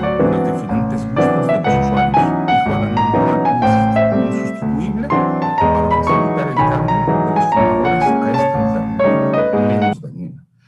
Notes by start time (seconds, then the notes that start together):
Already playing: D2 F#3 C5
0.03 F#4 D5
0.19 E3 F#3 B3 C4 D4
0.69 A1
1.16 E3 F#3 B3 C4 D4 D5
1.49 E5
1.64 C#2 B4 F#5
1.97 F#5
2.14 E3 F#3 B3 C#4 D#4 G#5
2.48 F#5
2.65 G#1
2.97 A#5
3.14 E3 F#3 B3 C#4 D#4
3.45 G#5
3.62 A1 A2 C5 G5
3.96 C5 E5
4.11 G3 A3 C4
4.62 D2
5.10 E3 F#3 C4 D4 C6
5.42 A5
5.58 E2 G#3 D#5 A#5
5.91 B5
6.07 E3 F#3 G#3 D#4 C#6
6.57 B1 D#3 G#5 B5
6.88 A#5
7.08 E3 F#3 G#3 D#4
7.36 G#5
7.52 A#5
7.56 A#1 A#2 C#5
7.85 F#5
8.01 G#5
8.05 G#3 A#3 C#4
8.34 A5
8.39 C#5
8.54 A1
8.99 C#5
9.03 G3 A3 C#4 D#4
9.33 D#5
9.38 B4
9.52 G#2 G#3
9.82 F#5